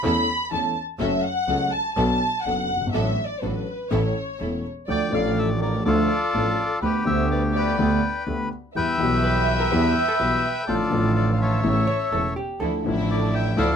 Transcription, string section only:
0.04 0.24 C#4 medium
0.04 0.24 E4 medium
0.04 0.24 A4 medium
0.52 0.72 C#4 soft
0.52 0.72 E4 soft
0.52 0.73 A4 soft
1.00 1.20 C#4 medium
1.00 1.20 F#4 medium
1.00 1.21 A4 medium
1.48 1.69 C#4 soft
1.48 1.69 F#4 soft
1.48 1.69 A4 medium
1.97 2.17 B3 medium
1.97 2.18 D4 medium
1.97 2.18 A4 medium
2.45 2.66 B3 soft
2.45 2.66 D4 soft
2.45 2.66 A4 medium
2.94 3.14 D4 medium
2.94 3.14 F#4 medium
2.94 3.14 A4 medium
3.42 3.63 D4 soft
3.42 3.63 F#4 soft
3.42 3.63 A4 medium
3.91 4.12 C#4 medium
3.91 4.12 E4 medium
3.91 4.12 A4 medium
4.40 4.61 C#4 soft
4.40 4.61 E4 soft
4.40 4.61 A4 soft
12.61 12.81 F3 medium
12.61 12.82 D4 soft
12.61 12.82 E4 medium
12.85 13.54 F3 medium
12.85 13.54 D4 medium
12.85 13.54 E4 loud
13.57 13.76 F3 medium
13.57 13.76 D4 medium
13.57 13.76 E4 medium

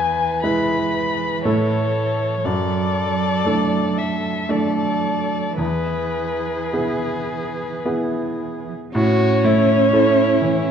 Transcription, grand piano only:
0.00 0.39 E2 medium
0.43 1.42 G#3 soft
0.43 1.42 E4 soft
0.43 1.42 B4 soft
1.45 2.42 A2 medium
1.45 2.41 A3 soft
1.45 2.41 E4 soft
1.45 2.41 A4 soft
2.45 3.43 F#2 medium
3.45 4.46 A3 soft
3.45 4.46 D4 soft
3.45 4.46 A4 soft
4.49 5.54 A3 soft
4.49 5.55 D4 soft
4.49 5.55 A4 soft
5.58 6.70 E2 soft
6.73 7.81 B3 soft
6.73 7.82 E4 soft
6.73 7.82 G#4 soft
7.85 8.91 B3 soft
7.85 8.91 E4 soft
7.85 8.91 G#4 soft
8.95 10.71 A2 medium
9.44 10.22 A3 medium
9.93 10.37 E4 soft
9.93 10.37 A4 medium
10.42 10.71 E3 soft

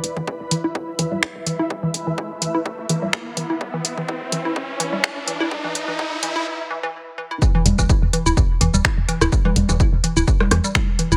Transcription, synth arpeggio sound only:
0.17 0.21 E3 medium
0.51 0.55 E3 medium
0.64 0.69 E4 medium
0.99 1.04 E3 medium
1.12 1.17 G3 medium
1.46 1.52 E3 medium
1.59 1.64 E4 medium
1.83 1.88 E3 loud
2.07 2.12 E3 medium
2.42 2.45 E3 medium
2.55 2.59 E4 loud
2.89 2.95 E3 medium
3.02 3.07 G3 medium
3.37 3.43 E3 medium
3.50 3.55 E4 loud
3.74 3.78 E3 loud
3.98 4.02 E3 medium
4.32 4.36 E3 medium
4.45 4.50 E4 loud
4.80 4.85 E3 loud
4.93 4.97 G3 medium
5.28 5.33 E3 medium
5.40 5.45 E4 loud
5.64 5.69 E3 loud
5.88 5.93 E3 medium
6.23 6.26 E3 medium
6.36 6.40 E4 loud
6.70 6.76 E3 medium
6.83 6.86 E3 loud
7.18 7.26 E3 medium
7.31 7.36 E4 medium
7.55 7.59 E3 loud
7.79 7.83 E3 medium
8.13 8.17 E3 medium
8.26 8.31 E4 loud
8.61 8.66 E3 medium
8.74 8.79 G3 medium
9.08 9.14 E3 medium
9.21 9.26 E4 loud
9.45 9.50 E3 loud
9.69 9.74 E3 medium
10.04 10.07 E3 medium
10.17 10.21 E4 loud
10.51 10.57 E3 medium
10.64 10.69 G3 medium
10.99 11.04 E3 medium
11.12 11.16 E4 loud

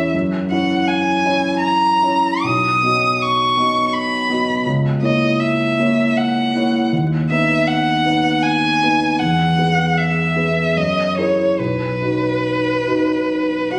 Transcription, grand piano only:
0.00 0.16 C#4 soft
0.00 0.16 E4 soft
0.00 0.16 C#5 soft
0.14 0.50 F#2 soft
0.52 1.20 C#4 soft
0.52 1.20 E4 soft
0.52 1.20 C#5 soft
1.25 1.98 C#4 soft
1.25 1.98 E4 soft
1.25 1.99 C#5 soft
2.03 2.39 C#4 soft
2.03 2.39 E4 soft
2.03 2.39 C#5 soft
2.44 2.81 B1 soft
2.83 3.53 B3 soft
2.83 3.53 F#4 soft
2.83 3.53 D#5 soft
3.57 4.25 B3 soft
3.57 4.26 F#4 soft
3.57 4.26 D#5 soft
4.30 4.62 B3 soft
4.30 4.62 F#4 soft
4.30 4.62 D#5 soft
4.65 5.01 C#2 soft
5.02 5.74 A#3 soft
5.02 5.74 E4 soft
5.02 5.74 C#5 soft
5.79 6.51 A#3 soft
5.79 6.51 E4 soft
5.79 6.51 C#5 soft
6.55 6.89 A#3 soft
6.55 6.89 E4 soft
6.55 6.89 C#5 soft
6.92 7.29 D#2 soft
7.30 8.01 B3 soft
7.30 8.02 D#4 soft
7.30 8.02 B4 soft
8.05 8.77 B3 soft
8.05 8.78 D#4 soft
8.05 8.78 B4 soft
8.83 9.17 B3 soft
8.83 9.17 D#4 soft
8.83 9.17 B4 soft
9.21 9.57 E2 soft
9.58 10.32 B3 soft
9.58 10.32 G#4 soft
9.58 10.32 B4 soft
10.36 10.72 B3 soft
10.36 10.72 G#4 soft
10.36 10.73 B4 soft
10.76 11.16 F#2 soft
11.18 11.55 E4 soft
11.18 11.55 G#4 soft
11.18 11.55 A#4 soft
11.59 12.00 B1 soft
12.01 12.83 D#4 soft
12.01 12.84 F#4 soft
12.01 12.84 B4 soft
12.87 13.68 D#4 soft
12.87 13.68 F#4 soft
12.87 13.68 B4 soft
13.72 13.79 D#4 soft
13.72 13.79 F#4 soft
13.72 13.79 B4 soft

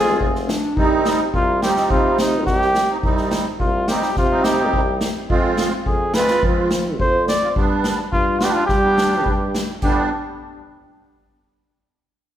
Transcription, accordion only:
0.00 0.28 G#3 medium
0.00 0.28 C4 medium
0.00 0.28 F4 medium
0.77 1.20 G3 medium
0.77 1.20 C4 medium
0.77 1.20 D#4 medium
1.62 2.19 G3 medium
1.62 2.19 C4 medium
1.62 2.20 D#4 medium
2.90 2.97 C4 medium
2.90 2.97 D#4 medium
3.03 3.46 G3 medium
3.03 3.46 C4 medium
3.03 3.46 D#4 medium
3.89 4.10 G3 medium
3.89 4.10 C4 medium
3.89 4.10 D#4 medium
4.30 4.80 G3 medium
4.30 4.81 C4 medium
4.30 4.81 D#4 medium
5.29 5.72 G#3 medium
5.29 5.72 C4 medium
5.29 5.73 F4 medium
6.14 6.71 G#3 medium
6.14 6.71 C4 medium
6.14 6.72 F4 medium
7.42 7.49 C4 medium
7.42 7.50 F4 medium
7.56 7.99 G3 medium
7.56 7.99 B3 medium
7.56 7.99 D4 medium
8.41 8.63 G3 medium
8.41 8.62 B3 medium
8.41 8.63 D4 medium
8.82 9.33 G3 medium
8.82 9.34 B3 soft
8.82 9.34 D4 medium
9.83 10.10 G3 medium
9.83 10.10 B3 medium
9.83 10.10 D4 medium

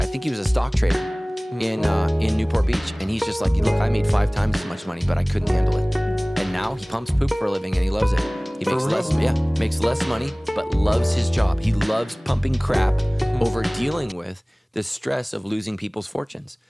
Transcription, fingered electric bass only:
0.74 0.90 A#1 medium
1.84 3.42 D#2 loud
3.46 3.62 D#2 medium
3.66 4.25 G#1 loud
4.38 4.53 F#1 medium
5.02 5.40 F#1 medium
5.47 7.06 G#1 medium
7.09 7.26 F#1 medium
8.02 8.17 A#1 medium
9.11 10.69 D#2 loud
10.73 10.89 D#2 medium
10.93 11.52 E2 medium
11.65 11.80 A1 medium
12.29 12.67 F#1 medium
12.75 14.12 G#1 loud

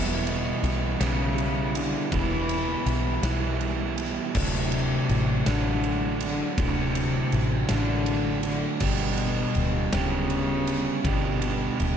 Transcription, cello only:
0.00 1.03 B2 loud
1.01 1.77 C#3 loud
1.75 2.13 D3 loud
2.12 3.23 E3 loud
4.36 5.49 C3 loud
5.48 6.21 D3 loud
6.23 6.56 D3 loud
6.60 7.66 C3 loud
7.71 8.40 D3 loud
8.46 8.79 D3 loud
8.83 9.89 B2 loud
9.93 11.07 C#3 loud
11.06 11.97 B2 medium

